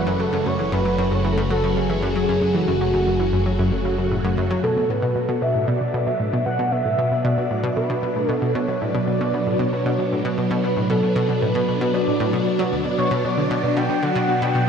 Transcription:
Already playing: analog synth bass F#1, string machine C#3 F#3 A3 F#4, analog synth lead B4
0.07 synth arpeggio sound F#2
0.20 synth arpeggio sound F#3, analog synth lead A4
0.33 synth arpeggio sound F#2
0.46 analog synth bass F#1, synth arpeggio sound F#2, analog synth lead C#5
0.59 synth arpeggio sound E3
0.72 synth arpeggio sound F#2, analog synth lead B4
0.85 synth arpeggio sound F#3
0.98 synth arpeggio sound F#2
1.11 synth arpeggio sound F#2, analog synth lead C#5
1.23 synth arpeggio sound E3, analog synth lead B4
1.33 analog synth lead A4
1.37 synth arpeggio sound F#2
1.41 analog synth lead B4
1.50 synth arpeggio sound F#3, analog synth lead A4
1.64 synth arpeggio sound F#2
1.77 synth arpeggio sound F#2, analog synth lead G#4
1.90 synth arpeggio sound E3
2.03 synth arpeggio sound F#2, analog synth lead G#4
2.16 synth arpeggio sound F#3
2.28 synth arpeggio sound F#2
2.42 synth arpeggio sound F#2
2.55 synth arpeggio sound E3, analog synth lead F#4
2.68 synth arpeggio sound F#2
2.81 synth arpeggio sound F#3
2.94 synth arpeggio sound F#2
3.07 synth arpeggio sound F#2
3.20 synth arpeggio sound E3
3.33 synth arpeggio sound F#2
3.46 synth arpeggio sound F#3
3.59 synth arpeggio sound F#2
3.72 synth arpeggio sound F#2
3.85 synth arpeggio sound C#3
3.98 synth arpeggio sound F#2
4.11 synth arpeggio sound A2
4.24 synth arpeggio sound F#2
4.37 synth arpeggio sound F#2
4.50 synth arpeggio sound F#3
4.63 string machine B2, synth arpeggio sound B2, synth texture D4, analog synth lead A4
4.77 synth arpeggio sound B2
4.87 synth arpeggio sound A2, string machine F#3, analog synth lead B4
5.02 synth arpeggio sound B2
5.15 synth arpeggio sound B2
5.27 synth arpeggio sound B2, string machine D4
5.42 synth arpeggio sound B2, analog synth lead E5
5.55 synth arpeggio sound A2
5.67 synth arpeggio sound B2, analog synth lead D5
5.81 synth arpeggio sound B2
5.94 synth arpeggio sound B2
6.06 synth arpeggio sound B2, analog synth lead E5
6.20 synth arpeggio sound A2
6.33 synth arpeggio sound B2
6.45 synth arpeggio sound B2, analog synth lead F#5
6.59 synth arpeggio sound B2
6.71 synth arpeggio sound B2, analog synth lead E5
6.85 synth arpeggio sound A2
6.99 synth arpeggio sound B2
7.11 synth arpeggio sound B2
7.24 synth arpeggio sound B2, analog synth lead D5
7.38 synth arpeggio sound B2
7.51 synth arpeggio sound A2
7.63 synth arpeggio sound B2
7.76 synth arpeggio sound B2, analog synth lead B4
7.90 synth arpeggio sound B2
8.03 synth arpeggio sound B2
8.16 synth arpeggio sound A2
8.29 synth arpeggio sound B2, analog synth lead A4
8.42 synth arpeggio sound B2
8.54 synth arpeggio sound B2, analog synth lead C#5
8.68 synth arpeggio sound B2
8.81 synth arpeggio sound A2, analog synth lead D5
8.95 synth arpeggio sound B2
9.07 synth arpeggio sound B2
9.21 synth arpeggio sound B2
9.34 synth arpeggio sound B2
9.47 synth arpeggio sound A2
9.59 synth arpeggio sound B2, analog synth lead C#5
9.73 synth arpeggio sound B2
9.86 synth arpeggio sound B2
9.99 synth arpeggio sound B2
10.12 synth arpeggio sound A2
10.25 synth arpeggio sound B2
10.38 synth arpeggio sound B2
10.51 synth arpeggio sound B2
10.64 synth arpeggio sound B2, analog synth lead B4
10.77 synth arpeggio sound A2
10.90 synth arpeggio sound B2, analog synth lead A4
11.03 synth arpeggio sound B2
11.16 synth arpeggio sound B2
11.29 synth arpeggio sound B2
11.41 synth arpeggio sound A2, analog synth lead B4
11.55 synth arpeggio sound B2
11.68 synth arpeggio sound B2
11.81 synth arpeggio sound B2
11.93 synth arpeggio sound B2, analog synth lead D5
12.07 synth arpeggio sound A2
12.20 synth arpeggio sound A2
12.33 synth arpeggio sound B2
12.59 synth arpeggio sound F#3
12.72 synth arpeggio sound D2
12.85 synth arpeggio sound B2
12.92 analog synth lead D5
12.98 synth arpeggio sound B2, analog synth lead C#5
13.11 synth arpeggio sound B2
13.25 synth arpeggio sound B2, analog synth lead D5
13.37 synth arpeggio sound D3
13.51 synth arpeggio sound B2
13.64 synth arpeggio sound B2
13.77 synth arpeggio sound B2, analog synth lead G5
13.90 synth arpeggio sound B2
14.03 synth arpeggio sound D3, analog synth lead F#5
14.15 synth arpeggio sound B2
14.29 synth arpeggio sound B2
14.42 synth arpeggio sound B2, analog synth lead G5
14.55 synth arpeggio sound B2

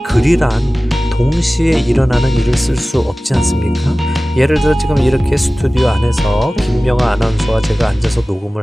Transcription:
Already playing: reed electric piano G#3 A#3 C#4 F5, clean electric guitar G#4
0.09 fingered electric bass G#1, reed electric piano A#3 B3 D#4, kick, open hi-hat
0.13 reed electric piano F#4
0.50 open hi-hat
0.75 snare
0.91 clean electric guitar A#4, snare, open hi-hat
1.32 fingered electric bass A#1, open hi-hat
1.70 reed electric piano G#3 A#3 D4, open hi-hat
1.75 reed electric piano F4
1.96 kick
2.13 fingered electric bass G#1, clean electric guitar A#4, open hi-hat
2.36 snare
2.53 fingered electric bass A#1, snare, open hi-hat
2.78 snare
2.94 kick, open hi-hat
3.17 closed hi-hat
3.31 fingered electric bass D#2, reed electric piano F#3 A#3 C#4, kick, open hi-hat
3.36 reed electric piano F4, clean electric guitar A#4
3.75 open hi-hat
3.99 clean electric guitar A#4, snare
4.15 snare, open hi-hat
4.56 fingered electric bass F#1, clean electric guitar G#4, open hi-hat
4.80 closed hi-hat
4.94 reed electric piano A#2 G#3 C#4, kick, open hi-hat
4.99 reed electric piano F4
5.20 kick
5.37 kick, open hi-hat
5.61 kick
5.77 fingered electric bass C#2, clean electric guitar B4, open hi-hat
6.17 fingered electric bass F#1, clean electric guitar A#4, snare, open hi-hat
6.42 closed hi-hat
6.56 fingered electric bass G#1, reed electric piano G#3 B3 D#4, snare, open hi-hat
6.61 reed electric piano F#4
6.99 snare, open hi-hat
7.22 snare, open hi-hat
7.39 clean electric guitar B4, snare, open hi-hat
7.63 snare, open hi-hat
7.80 fingered electric bass A#1, snare, open hi-hat
8.04 snare, open hi-hat

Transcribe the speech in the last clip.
글이란 동시에 일어나는 일을 쓸수 없지 않습니까? 예를 들어 지금 이렇게 스튜디오 안에서 김명아 아나운서와 제가 앉아서 녹음을